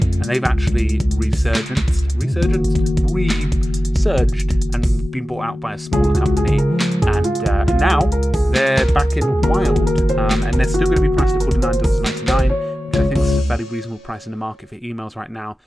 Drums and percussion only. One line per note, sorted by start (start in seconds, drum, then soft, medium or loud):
0.02 kick medium
0.02 closed hi-hat medium
0.13 closed hi-hat medium
0.24 closed hi-hat medium
0.35 closed hi-hat medium
0.45 kick loud
0.45 closed hi-hat medium
0.67 kick loud
0.67 closed hi-hat medium
0.78 closed hi-hat medium
0.89 closed hi-hat medium
1.00 kick medium
1.00 closed hi-hat medium
1.11 closed hi-hat medium
1.22 closed hi-hat medium
1.33 kick loud
1.33 open hi-hat medium
1.54 snare loud
1.54 clap medium
1.54 closed hi-hat medium
1.66 closed hi-hat medium
1.76 kick medium
1.76 snare medium
1.76 clap medium
1.76 closed hi-hat medium
1.88 kick loud
1.88 closed hi-hat medium
1.99 closed hi-hat medium
2.10 closed hi-hat medium
2.21 closed hi-hat medium
2.43 kick loud
2.43 closed hi-hat medium
2.53 closed hi-hat medium
2.64 closed hi-hat medium
2.75 kick medium
2.75 closed hi-hat medium
2.86 closed hi-hat medium
2.97 kick loud
2.97 closed hi-hat medium
3.08 closed hi-hat medium
3.30 snare loud
3.30 clap medium
3.30 closed hi-hat medium
3.41 closed hi-hat medium
3.52 kick medium
3.52 closed hi-hat medium
3.63 closed hi-hat medium
3.74 closed hi-hat medium
3.85 closed hi-hat medium
3.96 kick loud
3.96 closed hi-hat medium
4.18 kick loud
4.18 closed hi-hat medium
4.29 closed hi-hat medium
4.40 closed hi-hat medium
4.51 kick medium
4.51 closed hi-hat medium
4.62 closed hi-hat medium
4.72 closed hi-hat medium
4.83 kick loud
4.83 open hi-hat medium
5.93 kick loud
5.93 closed hi-hat medium
6.04 closed hi-hat medium
6.15 closed hi-hat medium
6.26 kick medium
6.26 closed hi-hat medium
6.37 closed hi-hat medium
6.48 kick loud
6.48 closed hi-hat medium
6.59 closed hi-hat medium
6.80 snare loud
6.80 clap medium
6.80 closed hi-hat medium
6.91 closed hi-hat medium
7.02 kick medium
7.02 closed hi-hat medium
7.13 closed hi-hat medium
7.24 closed hi-hat medium
7.35 closed hi-hat medium
7.46 kick loud
7.46 closed hi-hat medium
7.68 kick loud
7.68 closed hi-hat medium
7.79 closed hi-hat medium
7.90 closed hi-hat medium
8.01 kick medium
8.01 closed hi-hat medium
8.12 closed hi-hat medium
8.23 closed hi-hat medium
8.34 kick loud
8.34 open hi-hat medium
8.55 snare loud
8.55 clap medium
8.55 closed hi-hat medium
8.67 closed hi-hat medium
8.77 kick medium
8.77 snare loud
8.77 clap medium
8.77 closed hi-hat medium
8.88 kick loud
8.88 closed hi-hat medium
8.99 closed hi-hat medium
9.10 closed hi-hat medium
9.21 closed hi-hat medium
9.43 kick loud
9.43 closed hi-hat medium
9.54 closed hi-hat medium
9.65 closed hi-hat medium
9.76 kick medium
9.76 closed hi-hat medium
9.87 closed hi-hat medium
9.98 kick loud
9.98 closed hi-hat medium
10.09 closed hi-hat medium
10.30 snare loud
10.30 clap medium
10.30 closed hi-hat medium
10.42 closed hi-hat medium
10.53 kick medium
10.53 closed hi-hat medium
10.64 closed hi-hat medium
10.75 closed hi-hat medium
10.86 closed hi-hat medium
10.96 kick loud
10.96 closed hi-hat medium
11.18 kick loud
11.18 closed hi-hat medium
11.29 closed hi-hat medium
11.40 closed hi-hat medium
11.51 kick medium
11.51 closed hi-hat medium
11.62 closed hi-hat medium
11.73 closed hi-hat medium
11.84 kick loud
11.84 open hi-hat medium
12.06 snare loud
12.06 clap medium
12.06 closed hi-hat medium
12.17 closed hi-hat medium
12.27 kick medium
12.27 snare loud
12.27 clap medium
12.27 closed hi-hat medium
12.39 kick loud
12.39 closed hi-hat medium
12.94 kick loud
12.94 snare medium
13.15 kick loud
13.15 crash medium